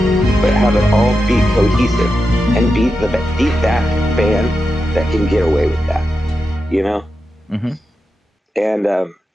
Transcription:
Already playing: sub bass D#1, analog synth pad B2 F#3 F#4 D#5, cello section F#3, viola section A#3, french horn section F#4, felt piano G#4 A#4, violin section F#5 A#5
0.04 analog synth bass D#2, double bass section D#2, synth pluck D#4, violin section D#5
0.22 sub bass G#1, double bass section G#1, analog synth bass G#2, analog synth pad D#3 G#4 C5 D#5, synth pluck G#3, cello section G#3, viola section C4, french horn section G#4, violin section D#5 G#5 C6, taiko
0.41 double bass section G#1, analog synth bass G#2, synth pluck G#4, violin section D#5
0.59 double bass section G#1, analog synth bass G#3, viola section C#4, synth pluck D#4, violin section C5
0.78 double bass section G#1, analog synth bass G#2, synth pluck G#3, violin section D#5, taiko
0.97 double bass section G#1, analog synth bass G#3, viola section C4, synth pluck D#4, violin section D#5
1.16 double bass section G#1, analog synth bass G#3, synth pluck D#4, violin section C5
1.35 double bass section G#1, analog synth bass G#2, cello section F#3, synth pluck G#3, viola section D#4, french horn section F#4, violin section D#5, taiko
1.54 double bass section G#1, analog synth bass G#2, synth pluck C4, violin section D#5
1.72 sub bass A#1, double bass section A#1, analog synth bass A#2, cello section F3, analog synth pad F3 A#3 A#4 D5, synth pluck A#3, viola section D4, french horn section F4, violin section D5 F5, felt piano D6, taiko
1.92 double bass section A#1, analog synth bass A#3, synth pluck F4, violin section D5
2.10 double bass section A#1, analog synth bass A#2, synth pluck D4, violin section A#4
2.29 double bass section A#1, analog synth bass A#2, synth pluck A#3, violin section D5, taiko
2.47 double bass section A#1, analog synth bass A#3, synth pluck F4, violin section D5 A#5, taiko high
2.66 analog synth bass A#2, taiko high
2.85 sub bass D#1, double bass section D#2, cello section D#3, analog synth pad F#3 A#3 A#4 D#5, french horn section D#4, viola section A#4, violin section D#5 F#5

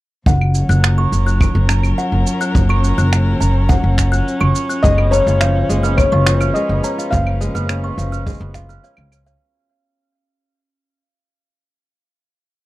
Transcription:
0.26 upright bass F#1, string quartet F#3, kalimba F#5, kick, shaker
0.41 claves
0.55 string quartet C#4, shaker
0.69 upright bass F#1, kalimba F#6, shaker
0.77 string quartet A#4
0.84 finger snap, shaker
0.98 kalimba C#6
1.12 upright bass F#1, shaker
1.26 kalimba F#6, shaker
1.41 kick, claves, shaker
1.55 upright bass F#1
1.69 kalimba A#5, finger snap, shaker
1.83 claves, shaker
1.98 kalimba F#5, shaker
2.12 upright bass F#1
2.27 shaker
2.41 kalimba F#6, shaker
2.55 upright bass F#1, kick, shaker
2.69 kalimba C#6, claves
2.84 shaker
2.98 upright bass F#1, kalimba F#6, shaker
3.13 finger snap, shaker
3.41 upright bass F#1, kalimba A#5, shaker
3.69 kalimba F#5, kick, shaker
3.84 upright bass F#1
3.98 finger snap, kick, shaker
4.12 kalimba F#6, shaker
4.28 shaker
4.41 upright bass F#1, kalimba C#6, claves
4.55 shaker
4.69 kalimba F#6, shaker
4.83 upright bass F#1, kora G#3, felt piano D#5, kick, shaker
4.98 kora B3, claves
5.11 kora C#4, felt piano C#5, kalimba A#5, shaker
5.27 upright bass F#1, kora F4, shaker
5.41 kora F3, kalimba F5, finger snap, shaker
5.69 upright bass F#1, kora G#3, shaker
5.74 string quartet B4
5.83 kora B3, kalimba F6, shaker
5.97 kora C#4, felt piano C#5, kick, claves, shaker
6.12 upright bass F#1, kora F4, kalimba C#6
6.26 kora F3, finger snap, shaker
6.41 kalimba F6, claves, shaker
6.54 kora G#3, felt piano D#5, shaker
6.69 upright bass F#1, kora B3
6.83 kora C#4, kalimba A#5, shaker
6.98 kora F4, shaker
7.11 upright bass F#1, kora F3, felt piano F5, kalimba F5, kick, shaker
7.27 claves
7.41 kora G#3, shaker
7.55 upright bass F#1, kora B3, kalimba F6, shaker
7.69 kora C#4, finger snap, shaker
7.83 kora F4, kalimba C#6
7.98 upright bass F#1, kora F3, shaker
8.12 kalimba F6, shaker
8.26 kora G#3, kick, shaker
8.29 shaker
8.32 shaker
8.37 upright bass F#1, kora B3, shaker
8.54 kora F4, kalimba F5, finger snap, kick, shaker
8.69 kora B4, kalimba F6, shaker
8.83 kora C#4, kalimba F5, shaker
8.97 upright bass C#2, claves
9.12 kora C#4, claves, shaker
9.26 kora C#4, kalimba F5, shaker

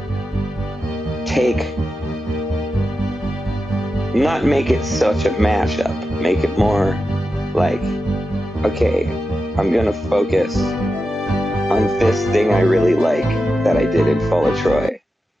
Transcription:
Already playing: harp G2 D3 G4
0.08 double bass section G1, cello section G2, viola section B3, harp B3, violin section G4 D5
0.33 double bass section G1, cello section G2, viola section B3, harp G4, violin section G4 D5
0.57 double bass section G1, cello section G2, harp B3, viola section B3, violin section G4 D5
0.81 double bass section D#2, cello section D#2, harp D#3, viola section A#3, violin section G4 D#5
1.05 double bass section D#2, cello section D#2, viola section A#3, harp D#4, violin section G4 D#5
1.29 double bass section D#2, cello section D#2, viola section A#3, violin section G4 D#5, harp A#4
1.53 double bass section D#2, cello section D#2, viola section A#3, harp D#4, violin section G4 D#5
1.77 double bass section D#2, cello section D#2, harp A#3, viola section A#3, violin section G4 D#5
2.01 double bass section D#2, cello section D#2, viola section A#3, harp D#4, violin section G4 D#5
2.25 double bass section D#2, cello section D#2, viola section A#3, violin section G4 D#5, harp A#4
2.49 double bass section D#2, cello section D#2, viola section A#3, harp D#4, violin section G4 D#5
2.73 double bass section G1, harp G2, cello section G2, viola section B3, violin section G4 D5
2.98 double bass section G1, cello section G2, viola section B3, violin section G4 D5
3.21 double bass section G1, cello section G2, viola section B3, harp G4, violin section G4 D5
3.46 double bass section G1, cello section G2, harp B3, viola section B3, violin section G4 D5
3.68 double bass section G1, cello section G2, harp D3, viola section B3, violin section G4 D5
3.94 double bass section G1, cello section G2, harp B3, viola section B3, violin section G4 D5
4.18 double bass section G1, cello section G2, viola section B3, harp G4, violin section G4 D5
4.42 double bass section G1, cello section G2, viola section B3, harp B3, violin section G4 D5
4.67 cello section D#2, double bass section D#2, harp D#3, viola section A#3, violin section G4 D#5
4.91 cello section D#2, double bass section D#2, viola section A#3, harp D#4, violin section G4 D#5
5.14 cello section D#2, double bass section D#2, viola section A#3, violin section G4 D#5, harp A#4
5.39 cello section D#2, double bass section D#2, viola section A#3, harp D#4, violin section G4 D#5
5.63 cello section D#2, double bass section D#2, harp A#3, viola section A#3, violin section G4 D#5
5.86 double bass section D#2, cello section D#2, viola section A#3, harp D#4, violin section G4 D#5
6.10 double bass section D#2, cello section D#2, viola section A#3, violin section G4 D#5, harp A#4
6.35 cello section D#2, double bass section D#2, viola section A#3, harp D#4, violin section G4 D#5
6.59 double bass section G1, cello section G2, timpani G2, harp G2, viola section B3, violin section G4 D5
6.82 double bass section G1, cello section G2, harp B3, viola section B3, violin section G4 D5
7.06 double bass section G1, cello section G2, viola section B3, violin section G4 D5, harp G4
7.30 double bass section G1, cello section G2, viola section B3, harp B3, violin section G4 D5
7.56 double bass section G1, cello section G2, harp D3, viola section B3, violin section G4 D5
7.80 double bass section G1, cello section G2, harp B3, viola section B3, violin section G4 D5
8.05 double bass section G1, cello section G2, viola section B3, violin section G4 D5, harp G4
8.30 double bass section G1, cello section G2, viola section B3, harp B3, violin section G4 D5
8.55 cello section D#2, double bass section D#2, harp D#3, viola section A#3, violin section G4 D#5
8.80 cello section D#2, double bass section D#2, viola section A#3, harp D#4, violin section G4 D#5
9.05 double bass section D#2, cello section D#2, viola section A#3, violin section G4 D#5, harp A#4
9.29 double bass section D#2, cello section D#2, viola section A#3, harp D#4, violin section G4 D#5
9.54 double bass section D#2, cello section D#2, harp A#3, viola section A#3, violin section G4
9.58 violin section D#5
9.79 cello section D#2, double bass section D#2, viola section A#3, harp D#4, violin section G4 D#5
10.04 double bass section D#2, cello section D#2, viola section A#3, violin section G4, harp A#4
10.08 violin section D#5
10.30 cello section D#2, double bass section D#2, viola section A#3, harp D#4, violin section G4 D#5
10.53 double bass section G1, harp G2, cello section G2, trombone section G3 B3, french horn section B3, viola section B3 G4, clarinet B4, violin section B4, oboe D5, flute G5
10.58 violin section D5
10.67 harp D3
10.79 double bass section G1, cello section G2, harp B3, viola section B3, violin section G4
10.91 harp D4, french horn section E4, violin section E5
11.03 french horn section D4, harp G4, violin section D5
11.15 harp B4
11.28 double bass section G1, cello section G2, viola section B3 G4, violin section D5
11.52 double bass section G1, cello section G2, viola section B3, french horn section G4, violin section G4 G5, harp D5
11.64 harp B4
11.76 double bass section G1, cello section G2, viola section B3 D4, violin section B4
11.89 harp B3
12.00 double bass section G1, cello section G2, harp D3, viola section B3 G4, french horn section F4, violin section D5 F5
12.13 harp B3
12.25 double bass section G1, cello section G2, harp D3, viola section B3, violin section G4
12.38 harp B3
12.48 double bass section A1, harp A2, cello section A2, trombone section E3 C4, viola section A3 E4, french horn section E4, clarinet A4, violin section C5 E5, oboe C5, flute E5
12.62 harp E3
12.74 double bass section A1, cello section A2, viola section A3, harp A3, violin section E4
12.86 harp C4
12.98 french horn section D4, harp C5, violin section D5
13.10 harp A4
13.14 french horn section C4, violin section C5
13.22 double bass section A1, cello section A2, viola section A3 E4, harp C5, violin section C5
13.30 french horn section B3, violin section B4
13.34 harp C6
13.46 double bass section A1, cello section A2, viola section A3, french horn section C4, violin section E4 C5, harp C5
13.58 harp A4
13.71 double bass section A1, cello section A2, viola section A3 C4, harp C4, violin section A4
13.83 harp A3
13.95 double bass section A1, cello section A2, harp E3, viola section A3 E4, violin section C5
14.07 harp A3
14.19 double bass section A1, cello section A2, harp E3, viola section A3, violin section E4
14.31 harp A3
14.43 double bass section G1, harp G2, cello section G2, trombone section G3 B3, french horn section B3, viola section B3 G4, violin section B4, clarinet B4, oboe D5, flute G5
14.55 harp D3
14.67 double bass section G1, cello section G2, harp B3, viola section B3, violin section D4
14.80 harp D4, french horn section E4, violin section E5

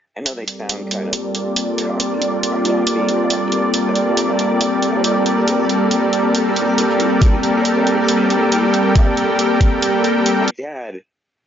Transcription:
0.26 analog synth pad G3, supersaw synth G3 G4 A4 A#4 D5, closed hi-hat
0.36 analog synth pad C4
0.48 closed hi-hat
0.69 analog synth pad A#3 F4, closed hi-hat
0.91 closed hi-hat
1.12 analog synth pad D5, closed hi-hat
1.35 closed hi-hat
1.56 closed hi-hat
1.78 closed hi-hat
2.00 closed hi-hat
2.22 closed hi-hat
2.43 closed hi-hat
2.65 closed hi-hat
2.87 closed hi-hat
3.09 closed hi-hat
3.30 closed hi-hat
3.52 closed hi-hat
3.74 closed hi-hat
3.95 closed hi-hat
4.17 closed hi-hat
4.39 closed hi-hat
4.61 closed hi-hat
4.82 closed hi-hat
5.04 closed hi-hat
5.26 closed hi-hat
5.48 closed hi-hat
5.69 closed hi-hat
5.91 closed hi-hat
6.13 closed hi-hat
6.35 closed hi-hat
6.56 closed hi-hat
6.78 closed hi-hat
6.93 analog synth pad G4
7.00 closed hi-hat
7.22 supersaw synth G5, kick, closed hi-hat
7.43 closed hi-hat
7.65 closed hi-hat
7.87 closed hi-hat
8.09 closed hi-hat
8.30 closed hi-hat
8.52 closed hi-hat
8.74 closed hi-hat
8.96 kick, closed hi-hat
9.17 closed hi-hat
9.39 closed hi-hat
9.61 kick, closed hi-hat
9.82 closed hi-hat
10.04 closed hi-hat
10.26 closed hi-hat
10.48 closed hi-hat

